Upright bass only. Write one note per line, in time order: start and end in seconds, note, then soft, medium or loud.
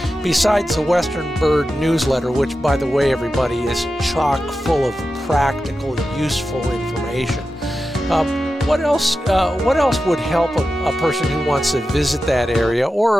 0.04 0.29 D#2 medium
0.37 0.62 D#2 medium
0.70 1.20 D#2 medium
1.36 2.11 D#2 medium
2.35 2.60 D#2 medium
2.68 2.93 D#2 medium
3.02 3.26 D#2 medium
3.34 3.84 D#2 medium
4.00 4.75 D#2 medium
4.99 5.24 D#2 medium
5.32 5.57 G#1 loud
5.65 5.90 G#1 medium
5.98 6.48 A1 medium
6.64 7.39 A#1 medium
7.63 7.87 A#1 medium
7.96 8.45 D#2 medium
8.61 9.11 D#2 medium
9.27 9.92 D#2 medium
9.92 10.42 A#1 medium
10.58 11.08 D#2 loud
11.24 11.74 D#2 medium
11.90 12.56 D#2 loud
12.56 12.72 B1 loud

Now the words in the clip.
Besides the Western Bird newsletter, which, by the way, everybody is chock full of practical, useful information. Um, what else? Uh, what else would help a, a person who wants to visit that area, or